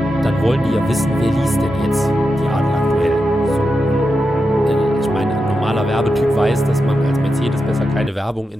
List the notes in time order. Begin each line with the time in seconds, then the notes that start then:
Already playing: C#2 G#2 C#3 E3 C#4 E4
1.84 G#4
2.39 G#4
3.48 B4
4.02 A4
4.57 G#4
5.09 F#4
5.67 G#4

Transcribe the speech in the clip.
dann wollen die ja wissen, wer liest denn jetzt die Adel aktuell. So, und äh, ich meine, ein normaler Werbetyp weiß, dass man als Mercedes besser keine Werbung in